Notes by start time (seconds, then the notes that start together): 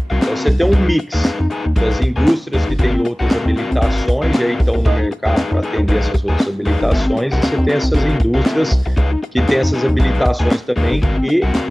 0.10 C2 C4 F#4 A#4 F5
0.21 C4 F#4 A#4 F5, snare, clap, closed hi-hat
0.47 C2, muted overdriven electric guitar stroke, kick, open hi-hat
0.61 C2, muted overdriven electric guitar stroke
0.72 C#2 D#4 G#4 B4 F5, kick, closed hi-hat
0.88 muted overdriven electric guitar stroke
0.99 muted overdriven electric guitar stroke, closed hi-hat
1.13 D#2 D#4 G#4 B4 F5
1.25 F2 D#4 G#4 B4 F5, snare, clap, closed hi-hat
1.39 F2, muted overdriven electric guitar stroke
1.50 D#4 G#4 B4 G#5, closed hi-hat
1.65 D#2, muted overdriven electric guitar stroke
1.76 B1 D#4 G#4 B4 F5, kick, closed hi-hat
1.91 closed hi-hat
2.02 muted overdriven electric guitar stroke, kick, closed hi-hat
2.16 D#2 D#4 G#4 B4 G#5
2.28 muted overdriven electric guitar stroke, snare, clap, closed hi-hat
2.53 D#2 D#4 G#4 B4 F5, open hi-hat
2.68 G1, muted overdriven electric guitar stroke
2.79 G#1 C4 F#4 A#4 F5, kick, closed hi-hat
2.94 muted overdriven electric guitar stroke
3.05 muted overdriven electric guitar stroke, closed hi-hat
3.19 C2 C4 F#4 A#4 F#5
3.30 D#2 C4 F#4 A#4 F5, snare, clap, closed hi-hat
3.45 D#2, muted overdriven electric guitar stroke
3.56 C4 F#4 A#4 F5, closed hi-hat
3.71 C2, muted overdriven electric guitar stroke, closed hi-hat
3.82 G#1 C4 F#4 A#4 F5, kick, closed hi-hat
3.98 closed hi-hat
4.08 muted overdriven electric guitar stroke, kick, closed hi-hat
4.22 C2 C4 F#4 A#4 F5
4.33 C4 F#4 A#4 F5, snare, clap, closed hi-hat
4.60 C2, muted overdriven electric guitar stroke, kick, open hi-hat
4.74 C2, muted overdriven electric guitar stroke
4.85 C#2 B3 D#4 G#4 B4 D#5 F5, kick, closed hi-hat
5.00 muted overdriven electric guitar stroke
5.11 muted overdriven electric guitar stroke, closed hi-hat
5.25 D#2 D#4 G#4 B4 F5
5.36 F2 D#4 G#4 B4 F5, snare, clap, closed hi-hat
5.51 F2, muted overdriven electric guitar stroke
5.63 D#4 G#4 B4 G#5, closed hi-hat
5.77 D#2, muted overdriven electric guitar stroke
5.88 B1 D#4 G#4 B4 F5, kick, closed hi-hat
6.04 closed hi-hat
6.14 muted overdriven electric guitar stroke, kick, closed hi-hat
6.28 D#2 D#4 G#4 B4 G#5
6.40 muted overdriven electric guitar stroke, snare, clap, closed hi-hat
6.65 D#2 D#4 G#4 B4 F5, open hi-hat
6.80 G1, muted overdriven electric guitar stroke
6.91 G#1 C4 F#4 A#4 F5, kick, closed hi-hat
7.06 muted overdriven electric guitar stroke
7.17 muted overdriven electric guitar stroke, closed hi-hat
7.32 C2 C4 F#4 A#4 F#5
7.43 D#2 C4 F#4 A#4 F5, snare, clap, closed hi-hat
7.57 D#2, muted overdriven electric guitar stroke
7.69 C4 F#4 A#4 F5, closed hi-hat
7.83 C2, muted overdriven electric guitar stroke, closed hi-hat
7.94 G#1 C4 F#4 A#4 F5, kick, closed hi-hat
8.09 closed hi-hat
8.20 muted overdriven electric guitar stroke, kick, closed hi-hat
8.34 C2 C4 F#4 A#4 F5
8.45 C4 F#4 A#4 F5, snare, clap, closed hi-hat
8.71 C2, muted overdriven electric guitar stroke, kick, open hi-hat
8.86 C2, muted overdriven electric guitar stroke
8.96 C#2 D#4 G#4 B4 F5, kick, closed hi-hat
9.11 muted overdriven electric guitar stroke
9.23 muted overdriven electric guitar stroke, closed hi-hat
9.37 D#2 D#4 G#4 B4 F5
9.48 F2 D#4 G#4 B4 F5, snare, clap, closed hi-hat
9.62 F2, muted overdriven electric guitar stroke
9.74 D#4 G#4 B4 G#5, closed hi-hat
9.88 D#2, muted overdriven electric guitar stroke, closed hi-hat
9.99 B1 D#4 G#4 B4 F5, kick, closed hi-hat
10.15 closed hi-hat
10.25 muted overdriven electric guitar stroke, kick, closed hi-hat
10.39 D#2 D#4 G#4 B4 G#5
10.51 muted overdriven electric guitar stroke, snare, clap, closed hi-hat
10.76 D#2 D#4 G#4 B4 F5, open hi-hat
10.91 G1, muted overdriven electric guitar stroke
11.02 G#1 C4 F#4 A#4 F5, kick, closed hi-hat
11.17 muted overdriven electric guitar stroke
11.28 muted overdriven electric guitar stroke, closed hi-hat
11.42 C2 C4 F#4 A#4 F#5
11.53 D#2 C4 F#4 A#4 F5, snare, clap, closed hi-hat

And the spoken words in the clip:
Então você tem um mix das indústrias que têm outras habilitações e aí estão no mercado para atender essas outras habilitações, e você tem essas indústrias que têm essas habilitações também e